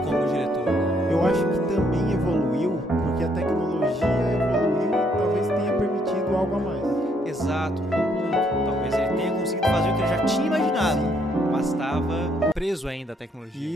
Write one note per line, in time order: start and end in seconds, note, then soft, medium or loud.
0.00 0.11 F#4 medium
0.00 0.11 A4 medium
0.08 0.50 A3 soft
0.08 0.50 B3 soft
0.08 0.50 D4 medium
0.08 0.69 D5 medium
0.13 0.64 F#4 medium
0.13 0.64 A4 medium
0.67 1.15 F#2 medium
0.67 1.20 E4 medium
0.67 1.75 A4 medium
0.67 1.18 C#5 medium
1.21 1.62 E3 soft
1.21 1.62 F#3 soft
1.21 1.62 A3 soft
1.21 1.62 B3 soft
1.21 1.23 E4 medium
1.21 1.76 E4 soft
1.21 1.75 G#4 soft
1.25 2.31 B4 medium
1.77 2.26 B1 medium
1.77 2.26 D#3 medium
2.32 2.73 A3 medium
2.32 2.73 B3 soft
2.32 2.73 D#4 medium
2.89 3.38 E2 medium
3.42 3.85 G#3 soft
3.42 3.51 C#5 medium
3.46 3.86 D#4 soft
3.46 3.86 E4 soft
3.46 3.86 F#4 medium
3.82 3.87 D#5 medium
4.02 4.51 B1 medium
4.02 5.10 G#4 medium
4.02 4.92 B4 medium
4.02 4.39 E5 medium
4.40 4.56 E5 medium
4.54 4.97 G#3 soft
4.54 4.97 D#4 soft
4.54 4.97 E4 soft
4.54 4.98 F#4 medium
4.54 4.63 D#5 medium
4.93 6.02 B4 medium
4.93 5.48 D5 medium
4.93 5.46 F#5 medium
5.13 5.62 G#2 medium
5.13 5.62 G#3 medium
5.50 5.55 D5 medium
5.67 6.10 G#3 soft
5.67 6.10 B3 soft
5.67 5.76 D5 medium
5.71 6.10 F#4 medium
6.06 6.81 F4 soft
6.06 7.17 G#4 soft
6.06 6.60 C#5 medium
6.27 6.75 C#2 medium
6.82 7.23 B3 soft
6.82 7.23 C#4 soft
6.82 7.23 D4 soft
6.82 7.23 F4 medium
7.40 7.89 F#2 medium
7.92 8.37 F#3 soft
7.92 8.36 A3 soft
7.92 8.37 E4 medium
7.92 8.34 E5 medium
8.33 8.91 A4 medium
8.33 8.91 C#5 medium
8.33 8.92 F#5 medium
8.51 9.01 C#2 medium
8.92 9.62 A4 medium
8.92 9.62 C#5 soft
8.92 9.44 E5 medium
9.09 9.50 F#3 soft
9.09 9.50 A3 soft
9.09 9.50 E4 medium
9.63 10.15 A1 medium
9.63 10.59 C5 medium
9.63 10.00 E5 medium
9.63 10.00 G5 medium
10.02 10.16 E5 medium
10.18 10.60 E5 medium
10.23 10.63 G3 medium
10.23 10.63 A3 soft
10.23 10.63 C4 medium
10.59 11.69 A4 medium
10.59 11.68 C5 medium
10.59 11.68 F#5 medium
10.80 11.28 D2 medium
11.34 11.74 E3 soft
11.34 11.74 F#3 medium
11.34 11.75 C4 soft
11.34 11.75 D4 medium
11.91 12.39 E2 medium
12.42 12.52 E3 medium
12.42 12.52 D#4 medium
12.42 12.51 D#5 medium
12.46 12.52 G#3 medium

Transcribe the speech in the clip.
como diretor, né? Eu acho que também evoluiu porque a tecnologia evoluiu e talvez tenha permitido algo a mais. Exato, bom ponto. Talvez ele tenha conseguido fazer o que ele já tinha imaginado, Sim. mas estava preso ainda à tecnologia.